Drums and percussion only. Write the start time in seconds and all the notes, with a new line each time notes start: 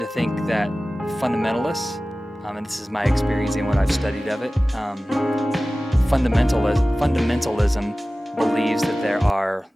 3.06 kick, closed hi-hat, shaker
3.47 closed hi-hat, high woodblock, shaker
3.73 kick, closed hi-hat
3.86 finger snap, snare, closed hi-hat, shaker
4.29 closed hi-hat, shaker
4.53 kick, closed hi-hat
4.69 closed hi-hat, shaker
4.97 closed hi-hat
5.12 closed hi-hat, high woodblock, shaker
5.38 closed hi-hat
5.51 finger snap, snare, closed hi-hat, shaker
5.92 kick, closed hi-hat
5.96 shaker
6.18 closed hi-hat
6.34 kick, closed hi-hat, shaker
6.76 kick, closed hi-hat, high woodblock, shaker
7.01 closed hi-hat
7.15 finger snap, snare, closed hi-hat, shaker
7.58 kick, closed hi-hat, shaker
7.82 closed hi-hat
7.98 closed hi-hat, shaker
8.26 closed hi-hat
8.40 closed hi-hat, high woodblock, shaker
8.67 closed hi-hat
8.80 finger snap, snare, closed hi-hat, shaker
9.20 kick, closed hi-hat
9.25 shaker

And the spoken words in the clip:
to think that fundamentalists, um, and this is my experience and what I've studied of it, um, fundamentalism fundamentalism believes that there are